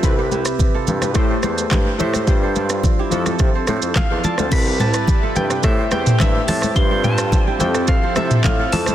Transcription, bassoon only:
X:1
M:4/4
L:1/16
Q:1/4=107
K:C
V:1 name="Bassoon" clef=bass
C,,3 z3 G,,2 A,,2 E,,2 G,,2 A,,2 | G,,4- G,, z F,,2 C, z A,, F,, z E,, z D,, | C,,3 z3 G,,2 A,,2 E,,2 G,,2 A,,2 | G,,4- G,, z F,,3 z C,2 A,,2 F,,2 |]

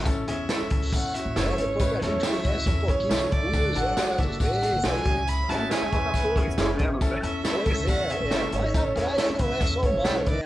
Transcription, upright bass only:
X:1
M:4/4
L:1/16
Q:1/4=138
K:A
V:1 name="Upright bass" clef=bass
A,,,2 E,,2 z2 C,,2 E,,3 A,,, F,,,2 G,,,2 | A,,,2 E,,2 z2 C,,2 E,,3 A,,, B,,,2 C,,2 | D,,2 A,,,2 z2 F,,,2 A,,,3 F,,, B,,,2 C,,2- | C,,2 G,,,2 z2 E,,2 C,,3 E,, F,,,2 G,,,2 |
A,,,2 E,,4 C,,2 E,,3 A,,, F,,,2 G,,,2 | A,,,2 E,,2 z2 C,,2 E,,3 A,,, B,,,2 C,,2 |]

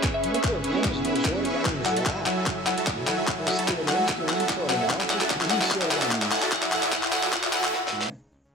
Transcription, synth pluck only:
X:1
M:4/4
L:1/16
Q:"Swing 16ths" 1/4=148
K:F#m
V:1 name="Synth pluck"
z e2 e3 z8 z2 | z2 f2 z2 f2 z2 f2 z2 f2 | z2 f2 z2 f2 z2 f2 z2 f2 | z2 f2 z2 f2 z2 f2 z2 f2 |
f2 f2 f2 f2 f2 f2 z4 |]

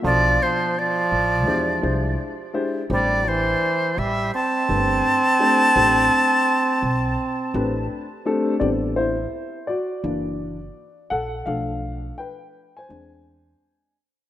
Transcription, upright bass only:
X:1
M:4/4
L:1/8
Q:"Swing 16ths" 1/4=84
K:Bphr
V:1 name="Upright bass" clef=bass
B,,, z2 A,,, E,, ^B,,, z2 | A,,,2 z A,,, z G,,, z2 | A,,, z2 B,,, z A,,, z2 | A,,,2 z2 F,,,2 z ^A,,, |
B,,,2 z2 E,,2 z2 |]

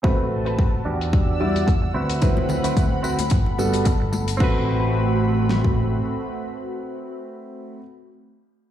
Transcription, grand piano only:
X:1
M:4/4
L:1/8
Q:"Swing 16ths" 1/4=110
K:Ador
V:1 name="Grand piano"
[A,CFB]3 z2 [G,EFd] z2 | [F,CEB]4 z [G,B,FA] z2 | [A,CFB]8- | [A,CFB]8 |]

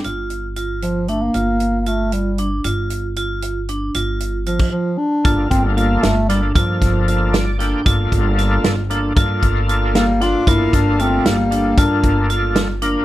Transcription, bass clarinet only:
X:1
M:5/8
L:1/16
Q:1/4=115
K:Gm
V:1 name="Bass clarinet"
z6 F,2 A, B,- | B,3- B,/2 B,/2 A,2 G,3 z | z8 z2 | z4 F,2 F,2 D2- |
D2 C2 B,2 A,2 G,2 | F,8 z2 | z8 z2 | z6 B,2 F2 |
=E2 D2 C2 B,4 | D4 z6 |]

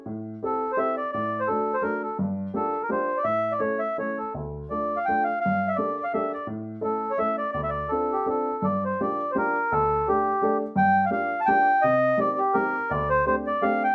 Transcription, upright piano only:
X:1
M:3/4
L:1/8
Q:"Swing" 1/4=168
K:Dm
V:1 name="Upright piano"
A,,2 [CEGA] z [CEGA] z | A,,2 [A,D^FA] z [A,DFA] z | G,,2 [B,DFG] z [B,DFG] z | A,,2 [A,^CEA] z [A,CEA] z |
D,,2 [A,DFA] z [A,DFA] z | G,,2 [B,DGA] z [B,DGA] z | A,,2 [A,^CEA] z [A,CEA] z | D,,2 [CDFA] z [CDFA] z |
[K:Gm] G,,2 [B,DFG] z [B,DFG] z | D,,2 [A,DGA] z [A,DGA] z | G,,2 [B,DFG] z [B,DFG] z | C,2 [B,CEG] z [B,CEG] z |
D,,2 [A,CDG] z [A,CDG] z |]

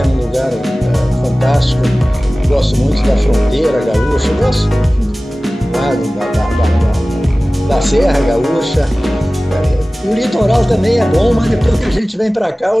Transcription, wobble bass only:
X:1
M:4/4
L:1/16
Q:"Swing 16ths" 1/4=100
K:Blyd
V:1 name="Wobble bass" clef=bass
z12 z F,,,3 | G,,, z2 G,,,4 z4 C,,2 z3 | z8 z3 D,,2 z3 | F,,, z2 F,,,4 z4 A,,,2 z3 |
z12 z2 F,,,2 |]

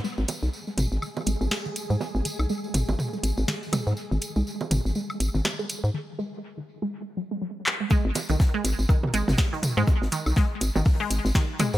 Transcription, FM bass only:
X:1
M:4/4
L:1/16
Q:"Swing 16ths" 1/4=122
K:G#m
V:1 name="FM bass" clef=bass
z G,,, z B,,, z2 G,,, G,,, z2 G,,, G,,, z3 G,, | z G,,, z B,,, z2 G,,, G,,, z2 G,,, G,,, z3 G,, | z G,,, z B,,, z2 G,,, G,,, z2 G,,, G,,, z3 G,, | z16 |
z G,,, z B,,, z2 G,,, G,,, z2 G,,, G,,, z3 G,, | z G,,, z B,,, z2 G,,, G,,, z2 G,,, G,,, z3 G,, |]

